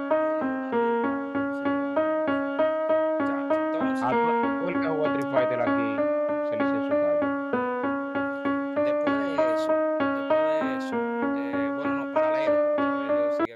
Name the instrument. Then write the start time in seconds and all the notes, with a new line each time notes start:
grand piano
0.11 D#4
0.41 C4
0.72 A#3
1.03 C#4
1.34 C#4
1.65 C#4
1.96 D#4
2.27 C#4
2.59 D#4
2.89 D#4
3.20 C#4
3.50 D#4
3.81 C4
4.12 A#3
4.43 C#4
4.75 C#4
5.05 C#4
5.36 D#4
5.67 C#4
5.98 D4
6.29 D4
6.60 C#4
6.91 D4
7.22 C#4
7.53 B3
7.83 C#4
8.15 C#4
8.45 C#4
8.76 D4
9.07 C#4
9.38 D#4
9.69 D#4
10.00 C#4
10.30 D#4
10.61 C4
10.92 A#3
11.22 C#4
11.53 C#4
11.85 C#4
12.16 D#4
12.47 D4
12.78 C#4
13.09 D4
13.40 E4